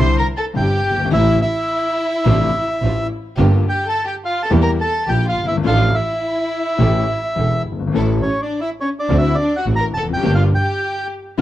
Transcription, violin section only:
0.00 0.16 C5 medium
0.18 0.26 A#4 medium
0.37 0.45 A4 medium
0.57 1.09 G4 medium
1.13 1.39 E4 medium
1.41 3.07 E4 medium
3.68 3.85 G4 medium
3.86 4.04 A4 medium
4.05 4.14 G4 medium
4.25 4.42 F4 medium
4.44 4.52 A4 medium
4.61 4.70 A#4 medium
4.80 5.06 A4 medium
5.08 5.26 G4 medium
5.27 5.45 F4 medium
5.46 5.54 E4 medium
5.63 5.91 F4 medium
5.93 7.62 E4 medium
8.22 8.41 C#4 medium
8.42 8.60 D4 medium
8.60 8.69 E4 medium
8.81 8.90 C#4 medium
9.00 9.18 D4 medium
9.20 9.38 E4 medium
9.39 9.57 D4 medium
9.58 9.66 F#4 medium
9.78 9.86 A#4 medium
9.97 10.05 A4 medium
10.17 10.33 G4 medium
10.36 10.44 F4 medium
10.56 11.08 G4 medium
11.38 11.41 F4 medium

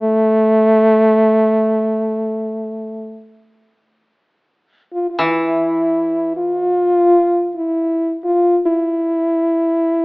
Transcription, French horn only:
0.00 3.23 A3 medium
4.93 5.09 F4 medium
5.10 5.24 F4 medium
5.23 6.36 E4 medium
6.37 7.50 F4 medium
7.56 8.19 E4 medium
8.24 8.59 F4 medium
8.65 10.04 E4 medium

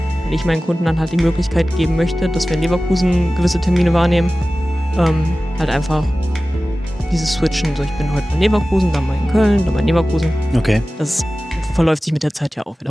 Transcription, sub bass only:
0.00 0.20 C#2 loud
0.23 0.51 F#1 loud
1.19 1.48 G#1 medium
1.51 1.80 C#2 medium
1.84 2.78 F#1 medium
2.80 3.09 F#1 loud
3.12 5.36 C#2 loud
5.38 6.04 F#1 loud
6.03 6.69 C#2 loud
6.67 6.96 F#1 medium
7.00 7.94 F#1 medium
7.96 8.25 F#1 loud
8.28 10.52 C#2 loud
10.54 10.84 F#1 loud
11.51 11.80 G#1 medium
11.84 11.88 C#2 medium

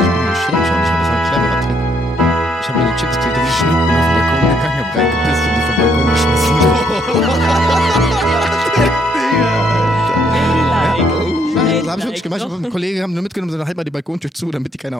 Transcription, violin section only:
0.00 0.53 C6 loud
0.53 1.06 B5 loud
1.07 1.59 B5 loud
1.62 2.19 G#5 medium
2.19 2.44 B5 medium
2.46 4.91 B5 loud
4.94 7.13 C#6 loud
7.13 8.21 B5 loud
8.23 9.28 B5 loud
9.31 9.87 C6 loud
9.87 10.94 A5 loud
10.98 11.53 C6 medium
11.54 11.80 C6 medium

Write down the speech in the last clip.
Ich bin, ich schäme mich auch nicht, weil das war ein cleverer Trick. Ich habe mir eine Chipstüte geschnappt, bin auf den Balkon gegangen, habe reingepisst und die vom Balkon geschmissen. Digga, Alter. Ladylike. oh. Ja, das habe ich wirklich gemacht. Ich hab Kollegen haben nur mitgenommen, so, halt mal die Balkontür zu, damit die keiner